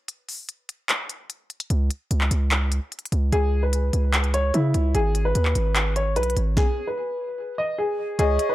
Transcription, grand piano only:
3.33 3.61 G#4 loud
3.63 4.30 B4 medium
4.34 4.52 C#5 medium
4.54 4.92 E4 medium
4.95 5.23 G#4 loud
5.25 5.92 B4 medium
5.96 6.14 C#5 medium
6.16 6.34 B4 medium
6.57 6.85 G#4 loud
6.87 7.54 B4 medium
7.58 7.76 D#5 medium
7.78 8.17 G#4 medium
8.19 8.48 G#4 loud
8.49 8.55 B4 medium

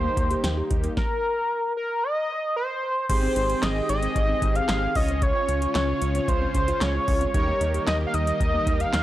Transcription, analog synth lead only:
0.00 0.71 C5 medium
0.97 1.73 A#4 loud
1.77 2.05 A#4 medium
2.03 2.56 D#5 loud
2.56 3.06 C5 loud
3.09 3.64 C5 loud
3.63 3.89 D#5 loud
3.89 4.57 D#5 loud
4.56 4.97 F5 loud
4.96 5.24 D#5 loud
5.22 5.75 C#5 loud
5.75 6.30 C#5 loud
6.28 6.54 C5 loud
6.55 6.83 C5 medium
6.82 7.34 C#5 loud
7.34 7.84 C#5 loud
7.87 7.96 D#5 loud
8.07 8.16 F5 medium
8.14 8.82 D#5 loud
8.81 9.03 F5 loud

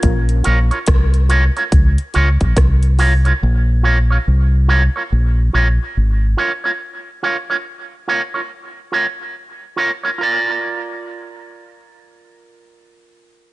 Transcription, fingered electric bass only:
0.04 0.41 A#1 loud
0.47 0.69 A#1 loud
0.88 1.49 C2 medium
1.73 1.96 C#2 medium
2.16 2.39 C#2 medium
2.42 2.55 A#1 medium
2.57 3.32 C2 medium
3.43 4.17 A#1 loud
4.28 4.88 C2 medium
5.12 5.49 A#1 medium
5.54 5.77 A#1 medium
5.97 6.34 G#1 medium

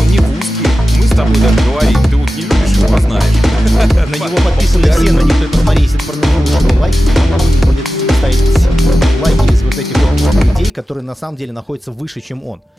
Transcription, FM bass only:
0.00 0.17 A1 loud
0.78 1.10 A1 medium
1.95 2.26 C2 loud
3.21 3.42 A1 medium
4.51 4.82 E1 medium
5.67 5.98 G1 loud
6.83 7.14 E1 loud
7.39 7.61 E1 loud
8.23 8.54 E1 medium
9.39 9.70 G1 loud
10.55 10.70 E1 loud

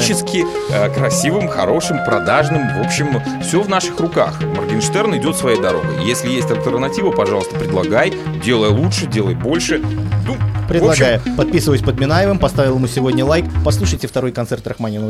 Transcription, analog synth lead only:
0.00 0.71 G#4 medium
0.69 1.21 C#5 loud
1.19 1.28 F5 medium
1.27 1.83 D#5 medium
1.84 2.37 F5 loud
2.41 3.22 G#5 loud
4.41 5.27 G#4 loud
5.26 5.54 C#5 loud
5.54 6.42 C5 loud
6.40 8.12 A#4 loud

